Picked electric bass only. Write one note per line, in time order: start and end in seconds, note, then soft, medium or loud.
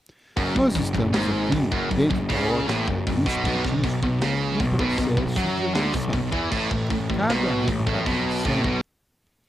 0.37 0.55 F#1 loud
0.56 0.74 F#1 medium
0.75 0.93 F#1 medium
0.95 1.13 F#1 medium
1.14 1.50 G#1 medium
1.52 1.70 F#1 medium
1.72 1.90 F#1 loud
1.91 2.09 F#1 medium
2.10 2.28 F#1 medium
2.30 2.66 C#2 medium
2.68 2.86 A1 medium
2.87 3.05 F#1 medium
3.07 3.24 F#1 medium
3.26 3.44 B1 medium
3.45 3.63 B1 medium
3.65 3.82 B1 medium
3.83 4.01 B1 medium
4.03 4.21 B1 medium
4.23 4.58 C#2 medium
4.60 4.78 B1 medium
4.79 4.97 B1 medium
4.98 5.16 B1 medium
5.17 5.35 B1 medium
5.36 5.73 F#2 loud
5.75 5.93 D2 loud
5.94 6.13 B1 medium
6.13 6.32 B1 medium
6.33 6.51 E2 medium
6.52 6.70 A1 medium
6.71 6.89 A1 medium
6.90 7.09 A1 medium
7.10 7.28 A1 medium
7.29 7.65 B1 medium
7.68 7.86 A1 medium
7.87 8.05 A1 medium
8.07 8.43 B1 loud
8.45 8.63 A1 loud
8.65 8.81 B1 loud